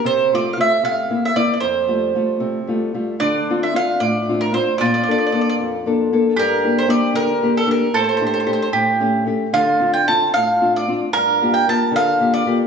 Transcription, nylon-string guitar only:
X:1
M:6/8
L:1/8
Q:3/8=76
K:F
V:1 name="Nylon-string guitar"
C, [A,CF] [A,CF] C, [B,CE] [B,CE] | F,, [G,A,F] [G,A,F] C, [G,A,F] [G,A,F] | [K:Dm] D, [CDF] [CDF] A,, [CDF] [CDF] | B,, [B,DA] [B,DA] F,, [B,DA] [B,DA] |
G,, [B,DG] [B,DG] D, [B,DG] [B,DG] | A,, [A,DG] [A,DG] A,, [A,^CG] [A,CG] | D, [CDF] [CDF] A,, [CDF] [CDF] | G,, [B,FG] [B,FG] D, [B,FG] [B,FG] |]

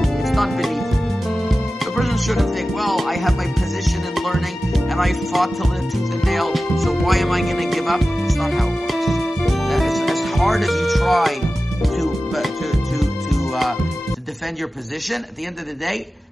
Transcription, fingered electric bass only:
X:1
M:4/4
L:1/16
Q:"Swing 16ths" 1/4=102
K:Gdor
V:1 name="Fingered electric bass" clef=bass
G,,,3 z3 G,,, G,, F,,2 C,, z2 A,,, B,,,2 | C,,3 z3 C,, C, G,,2 E,, z2 E,, z B,,, | C,,3 z3 C,, C, B,,2 G,, z2 E,, F,,,2 | G,,,3 z3 G,,, G,, D,,2 B,,, z2 B,,, z F,,, |
G,,,3 z3 G,,, G,, F,,2 C,, z2 A,,, B,,,2 | C,,3 z3 C,, C, G,,2 E,, z2 E,, z B,,, |]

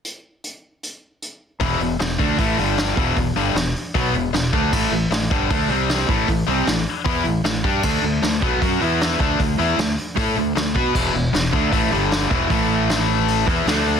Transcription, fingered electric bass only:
X:1
M:4/4
L:1/8
Q:1/4=154
K:A
V:1 name="Fingered electric bass" clef=bass
z8 | E,,, E,,, E,,, D,, A,,, =G,,,2 E,,, | E,,, =G,,, E,,, z B,,, E,,, E,,, D,, | A,,, A,,, A,,, =G,,, D,, =C,,2 A,,, |
A,,, =C,, A,,, z E,, A,,, A,,, =G,, | D,, D,, D,, B,,, F,, E,,2 D,, | D,, E,, D,, z A,, D,, D,, B,, | E,,, E,,, E,,, D,, A,,, =G,,,2 E,,, |
A,,,4- A,,, E,, D,,2 |]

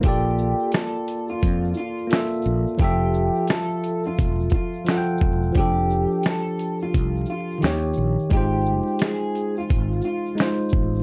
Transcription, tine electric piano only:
X:1
M:4/4
L:1/8
Q:"Swing 16ths" 1/4=87
K:F
V:1 name="Tine electric piano"
[B,FAd]4 z2 [B,FAe]2 | [F,FAe]4 z2 [F,FA_g=g]2 | [F,DGA]4 z2 [_E,_EG_d]2 | [_A,_EFc]4 z2 [A,EFc]2 |]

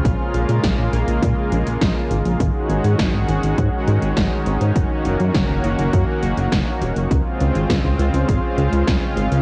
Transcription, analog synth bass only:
X:1
M:4/4
L:1/16
Q:1/4=102
K:Bbm
V:1 name="Analog synth bass" clef=bass
B,,, z B,,, B,, B,,, B,,, B,,, B,,, B,, z B,,, B,,, B,,, z A,,, B,,, | A,,, z A,,, A,, A,,, A,,, A,,, A,,, A,, z A,, A,,, A,,, z A,,, A,, | G,,, z G,,, G,, G,,, G,,, G,,, G,,, G,, z G,,, G,,, G,,, z E,,, G,,, | D,, z D,, A,,, D,, D,, D,, D,, A,,, z D,, D,, D,, z A,,, D,, |]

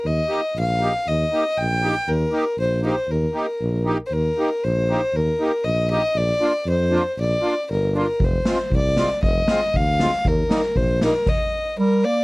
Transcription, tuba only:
X:1
M:2/4
L:1/8
Q:1/4=118
K:Eb
V:1 name="Tuba" clef=bass
E,, z B,,,2 | E,, z B,,,2 | E,, z B,,,2 | E,, z B,,,2 |
E,, z B,,,2 | E,, z B,,,2 | B,,, z F,,2 | B,,, z G,,,2 |
F,,, z C,,2 | F,,, z D,,2 | E,, z B,,,2 | z4 |]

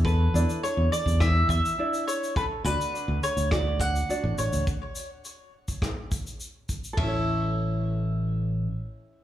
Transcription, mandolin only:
X:1
M:4/4
L:1/8
Q:1/4=104
K:A
V:1 name="Mandolin"
B2 c d e e2 c | B B2 c d f2 c | z8 | e8 |]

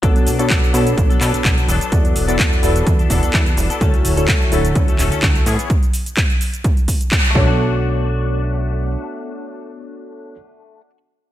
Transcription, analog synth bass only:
X:1
M:4/4
L:1/16
Q:"Swing 16ths" 1/4=127
K:Bm
V:1 name="Analog synth bass" clef=bass
B,,,2 B,,2 B,,,2 B,,2 B,,,2 B,, B,,, B,,,2 E,,, z | E,,2 E,,,2 E,,2 E,,,2 E,,2 E,,, E,, E,,2 E,,, z | D,,2 D,,,2 D,,2 D,,,2 D,,2 D,,, z D,,2 A,, z | z12 z2 B,,,2- |
B,,,12 z4 | z16 |]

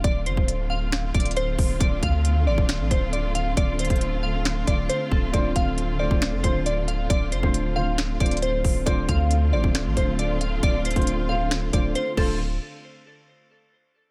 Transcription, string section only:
X:1
M:4/4
L:1/8
Q:1/4=136
K:Dm
V:1 name="String section"
[D,A,CF]8- | [D,A,CF]8- | [D,A,CF]8- | [D,A,CF]8- |
[D,A,CF]8 | [D,A,CF]8- | [D,A,CF]6- [D,A,CF] [D,A,CF] | z8 |]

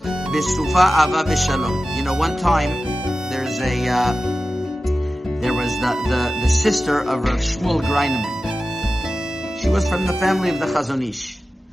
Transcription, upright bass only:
X:1
M:6/8
L:1/8
Q:3/8=100
K:D
V:1 name="Upright bass" clef=bass
F,,,2 F,,, C,,3 | F,,,2 F,,, C,,3 | B,,,2 B,,, F,,3 | B,,,2 B,,, F,,3 |
D,,2 D,, A,,,3 | D,,2 D,, A,,,3 | A,,,2 A,,, E,,3 | A,,,2 A,,, E,,3 |
D,,2 D,, A,,,3 |]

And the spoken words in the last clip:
B'sufa ava v'shalom. You know, one time, there's a, uh, there was the, the, the sister of Rav Shmuel Greineman. She was from the family of the Chazon Ish.